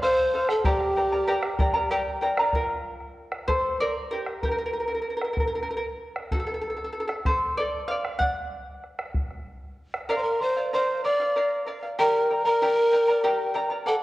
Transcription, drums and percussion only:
0.49 bombo rim
0.64 bombo rim, bombo low
0.80 bombo rim
1.43 bombo rim
1.59 bombo low
1.90 bombo rim
2.37 bombo rim
2.53 bombo low
2.69 bombo rim
3.00 bombo rim
3.32 bombo rim
3.48 bombo low
4.26 bombo rim
4.43 bombo low
4.58 bombo rim
4.89 bombo rim
5.22 bombo rim
5.37 bombo rim, bombo low
6.16 bombo rim
6.31 bombo low
6.47 bombo rim
6.78 bombo rim
7.09 bombo rim
7.25 bombo rim, bombo low
8.05 bombo rim
8.20 bombo low
8.84 bombo rim
8.99 bombo rim
9.15 bombo low
9.31 bombo rim
9.94 bombo rim

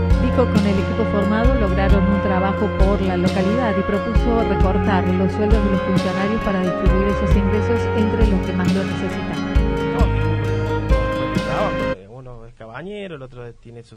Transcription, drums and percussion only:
0.09 kick, snare, ride
0.55 snare, ride
0.99 ride
1.44 kick
1.89 kick, ride
2.35 ride
2.79 kick, snare, ride
3.25 snare, ride
3.70 ride
4.15 kick, ride
4.60 kick
5.06 ride
5.50 kick, snare, ride
5.96 snare, ride
6.40 ride
6.85 kick, ride
7.31 kick, ride
7.76 ride
8.20 kick, snare, ride
8.66 snare, ride
9.10 ride
9.55 kick, ride
10.00 kick, ride
10.45 ride
10.90 kick, snare, ride
11.35 snare, ride
11.80 ride

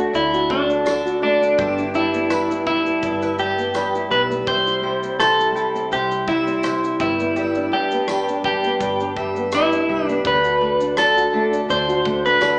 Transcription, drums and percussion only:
0.14 shaker
0.34 shaker
0.50 kick
0.70 shaker
0.86 cross-stick, tambourine, shaker
1.07 shaker
1.43 shaker
1.59 kick, shaker
1.78 shaker
1.94 shaker
2.14 shaker
2.30 cross-stick, tambourine, shaker
2.51 shaker
2.67 kick
2.86 shaker
3.03 kick, shaker
3.22 shaker
3.38 shaker
3.59 shaker
3.74 cross-stick, tambourine, shaker
3.95 shaker
4.11 cross-stick, shaker
4.31 shaker
4.47 kick, shaker
4.67 shaker
5.03 shaker
5.20 cross-stick, tambourine, shaker
5.41 shaker
5.56 shaker
5.76 shaker
5.92 shaker
6.11 shaker
6.28 kick
6.47 shaker
6.63 cross-stick, tambourine, shaker
6.84 shaker
7.00 kick, shaker
7.20 shaker
7.36 shaker
7.55 shaker
7.91 shaker
8.08 cross-stick, tambourine, shaker
8.28 shaker
8.44 kick
8.64 shaker
8.81 kick, shaker
9.00 shaker
9.17 kick
9.36 shaker
9.52 cross-stick, tambourine, shaker
9.72 shaker
10.09 shaker
10.25 kick, shaker
10.44 shaker
10.80 shaker
10.97 cross-stick, tambourine, shaker
11.18 shaker
11.53 shaker
11.70 shaker
11.89 shaker
12.05 kick
12.25 shaker
12.41 cross-stick, tambourine, shaker

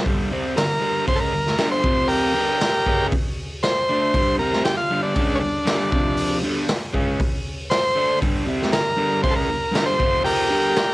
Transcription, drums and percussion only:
0.06 kick, open hi-hat
0.57 snare, open hi-hat
1.08 kick, open hi-hat
1.47 snare
1.58 snare, open hi-hat
1.84 kick
2.09 open hi-hat
2.61 snare, open hi-hat
2.86 kick
3.12 kick, open hi-hat
3.63 snare, open hi-hat
4.14 kick, open hi-hat
4.53 snare
4.65 snare, open hi-hat
5.15 kick, open hi-hat
5.67 snare, open hi-hat
5.92 kick
6.17 open hi-hat
6.68 snare, open hi-hat
6.94 kick
7.20 kick, open hi-hat
7.71 snare, open hi-hat
8.22 kick, open hi-hat
8.62 snare
8.73 snare, open hi-hat
9.24 kick, open hi-hat
9.75 snare, open hi-hat
10.00 kick
10.25 open hi-hat
10.76 snare, open hi-hat

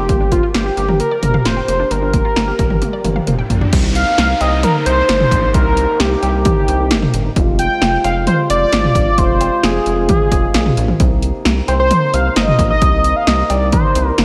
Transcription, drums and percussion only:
0.09 kick, closed hi-hat
0.32 kick, closed hi-hat
0.54 snare, closed hi-hat
0.77 closed hi-hat
0.88 mid tom
1.00 closed hi-hat
1.23 closed hi-hat, mid tom
1.34 mid tom
1.45 snare, closed hi-hat
1.68 closed hi-hat
1.91 closed hi-hat
2.14 kick, closed hi-hat
2.36 snare, closed hi-hat
2.59 kick, closed hi-hat
2.70 mid tom
2.82 closed hi-hat, high tom
3.04 closed hi-hat, mid tom
3.16 mid tom
3.27 closed hi-hat, mid tom
3.50 closed hi-hat, floor tom
3.61 floor tom
3.73 kick, closed hi-hat, crash
3.95 closed hi-hat
4.18 snare, closed hi-hat
4.41 closed hi-hat, cowbell
4.63 closed hi-hat, mid tom
4.86 closed hi-hat
5.09 snare, closed hi-hat
5.20 mid tom
5.31 kick, closed hi-hat
5.54 kick, closed hi-hat
5.77 closed hi-hat
6.00 snare, closed hi-hat
6.23 closed hi-hat, cowbell
6.45 kick, closed hi-hat, mid tom
6.68 closed hi-hat
6.91 snare, closed hi-hat
7.02 mid tom
7.14 closed hi-hat
7.36 kick, closed hi-hat
7.59 closed hi-hat
7.82 snare, closed hi-hat
8.04 closed hi-hat, cowbell
8.27 closed hi-hat, mid tom
8.50 closed hi-hat
8.72 snare, closed hi-hat
8.84 mid tom
8.95 kick, closed hi-hat
9.18 kick, closed hi-hat
9.41 closed hi-hat, cowbell
9.63 snare, closed hi-hat
9.86 closed hi-hat
10.09 kick, closed hi-hat, mid tom
10.32 kick, closed hi-hat
10.54 snare, closed hi-hat
10.66 mid tom
10.77 closed hi-hat
10.88 mid tom
11.00 kick, closed hi-hat
11.22 closed hi-hat
11.45 snare, closed hi-hat
11.68 closed hi-hat, cowbell
11.91 closed hi-hat, mid tom
12.14 closed hi-hat
12.36 snare, closed hi-hat
12.48 mid tom
12.59 kick, closed hi-hat
12.82 kick, closed hi-hat
13.04 closed hi-hat
13.27 snare, closed hi-hat
13.50 closed hi-hat, cowbell
13.72 kick, closed hi-hat, mid tom
13.95 closed hi-hat
14.18 snare, closed hi-hat

